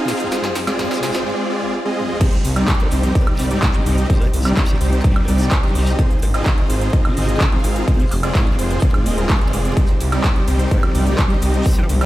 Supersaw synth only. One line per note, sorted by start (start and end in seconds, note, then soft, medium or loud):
0.00 0.29 C4 medium
0.00 0.29 D#4 medium
0.00 0.29 F4 medium
0.00 0.29 G#4 medium
0.00 0.29 F5 medium
0.32 0.46 G#3 medium
0.32 0.46 C4 medium
0.32 0.46 F4 medium
0.32 0.46 G#4 medium
0.32 0.46 C5 loud
0.67 1.00 G#3 loud
0.67 1.00 C4 loud
0.67 1.00 F4 medium
0.67 1.00 G#4 medium
0.67 1.00 D5 loud
1.03 1.24 G#3 medium
1.03 1.24 C4 medium
1.03 1.24 F4 medium
1.03 1.24 G#4 medium
1.03 1.24 C5 medium
1.26 1.47 G#3 medium
1.26 1.47 C4 medium
1.26 1.47 F4 medium
1.26 1.47 G#4 medium
1.26 1.47 D5 loud
1.50 1.73 G#3 medium
1.50 1.73 C4 medium
1.50 1.73 F4 medium
1.50 1.73 G#4 medium
1.50 1.73 D5 loud
1.85 2.18 G#3 medium
1.85 2.18 C4 medium
1.85 2.18 F4 medium
1.85 2.18 G#4 medium
1.85 2.18 D#5 loud
2.21 2.35 G3 medium
2.21 2.35 C4 medium
2.21 2.35 D#4 medium
2.21 2.35 G4 medium
2.21 2.35 C5 loud
2.56 2.89 G3 loud
2.56 2.89 C4 medium
2.56 2.89 D#4 medium
2.56 2.89 G4 medium
2.56 2.89 D5 loud
2.92 3.13 G3 medium
2.92 3.13 C4 medium
2.92 3.13 D#4 medium
2.92 3.13 G4 medium
2.92 3.13 C5 medium
3.15 3.36 G3 medium
3.15 3.36 C4 medium
3.15 3.36 D#4 medium
3.15 3.36 G4 medium
3.15 3.36 D5 loud
3.39 3.62 G3 loud
3.39 3.62 C4 medium
3.39 3.62 D#4 medium
3.39 3.62 G4 medium
3.39 3.62 D5 loud
3.74 4.07 G3 medium
3.74 4.07 C4 medium
3.74 4.07 D#4 medium
3.74 4.07 G4 medium
3.74 4.07 D#5 loud
4.10 4.24 G3 medium
4.10 4.24 C4 medium
4.10 4.24 D#4 medium
4.10 4.24 G4 medium
4.10 4.24 C5 loud
4.45 4.78 G3 loud
4.45 4.78 C4 medium
4.45 4.78 D#4 loud
4.45 4.78 G4 medium
4.45 4.78 D5 loud
4.81 5.01 G3 medium
4.81 5.01 C4 medium
4.81 5.01 D#4 medium
4.81 5.01 G4 medium
4.81 5.01 C5 medium
5.04 5.25 G3 medium
5.04 5.25 C4 medium
5.04 5.25 D#4 medium
5.04 5.25 G4 medium
5.04 5.25 D5 loud
5.28 5.51 G3 medium
5.28 5.51 C4 medium
5.28 5.51 D#4 medium
5.28 5.51 G4 medium
5.28 5.51 D5 loud
5.63 5.96 G3 medium
5.63 5.96 C4 medium
5.63 5.96 D#4 medium
5.63 5.96 G4 medium
5.63 5.96 D#5 loud
5.99 6.13 C4 medium
5.99 6.13 D#4 medium
5.99 6.13 F4 medium
5.99 6.13 G#4 medium
5.99 6.13 C5 medium
6.34 6.67 C4 loud
6.34 6.67 D#4 medium
6.34 6.67 F4 medium
6.34 6.67 G#4 medium
6.34 6.67 D#5 loud
6.70 6.90 C4 medium
6.70 6.90 D#4 medium
6.70 6.90 F4 medium
6.70 6.90 G#4 medium
6.70 6.90 C5 medium
6.93 7.14 C4 medium
6.93 7.14 D#4 medium
6.93 7.14 F4 medium
6.93 7.14 G#4 medium
6.93 7.14 D#5 loud
7.17 7.40 C4 medium
7.17 7.40 D#4 medium
7.17 7.40 F4 medium
7.17 7.40 G#4 medium
7.17 7.40 D#5 loud
7.52 7.85 C4 medium
7.52 7.85 D#4 medium
7.52 7.85 F4 medium
7.52 7.85 G#4 medium
7.52 7.85 F5 medium
7.88 8.02 G#3 medium
7.88 8.02 C4 medium
7.88 8.02 F4 medium
7.88 8.02 G#4 medium
7.88 8.02 C5 loud
8.23 8.56 G#3 loud
8.23 8.56 C4 medium
8.23 8.56 F4 medium
8.23 8.56 G#4 medium
8.23 8.56 D5 loud
8.59 8.79 G#3 medium
8.59 8.79 C4 medium
8.59 8.79 F4 medium
8.59 8.79 G#4 medium
8.59 8.79 C5 medium
8.82 9.03 G#3 medium
8.82 9.03 C4 medium
8.82 9.03 F4 medium
8.82 9.03 G#4 medium
8.82 9.03 D5 loud
9.06 9.15 G#3 medium
9.06 9.15 C4 medium
9.06 9.15 F4 medium
9.06 9.15 G#4 medium
9.06 9.15 D#5 medium
9.18 9.38 G#3 medium
9.18 9.38 C4 medium
9.18 9.38 F4 medium
9.18 9.38 G#4 medium
9.18 9.38 A#4 medium
9.41 9.74 G#3 medium
9.41 9.74 C4 medium
9.41 9.74 F4 medium
9.41 9.74 G#4 medium
9.41 9.74 D5 medium
9.77 9.91 G3 medium
9.77 9.91 C4 medium
9.77 9.91 D#4 medium
9.77 9.91 G4 medium
9.77 9.91 C5 loud
10.12 10.45 G3 loud
10.12 10.45 C4 loud
10.12 10.45 D#4 medium
10.12 10.45 G4 medium
10.12 10.45 D5 loud
10.48 10.68 G3 medium
10.48 10.68 C4 medium
10.48 10.68 D#4 medium
10.48 10.68 G4 medium
10.48 10.68 C5 medium
10.71 10.92 G3 medium
10.71 10.92 C4 medium
10.71 10.92 D#4 medium
10.71 10.92 G4 medium
10.71 10.92 D5 loud
10.95 11.18 G3 loud
10.95 11.18 C4 medium
10.95 11.18 D#4 medium
10.95 11.18 G4 medium
10.95 11.18 D5 loud
11.30 11.63 G3 medium
11.30 11.63 C4 medium
11.30 11.63 D#4 medium
11.30 11.63 G4 medium
11.30 11.63 D#5 medium
11.66 11.80 G3 medium
11.66 11.80 C4 medium
11.66 11.80 D#4 medium
11.66 11.80 G4 medium
11.66 11.80 C5 loud
12.01 12.05 G3 loud
12.01 12.05 C4 medium
12.01 12.05 D#4 medium
12.01 12.05 G4 medium
12.01 12.05 D5 loud